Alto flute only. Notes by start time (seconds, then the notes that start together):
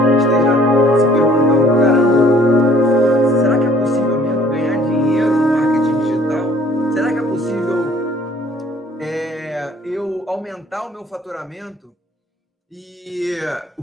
0.66 C#4
1.15 D#4
1.62 F4
2.60 C5
4.49 D#4
6.45 D#4
7.42 F4
8.38 C#4
8.86 D#4
9.35 F4
10.34 A#3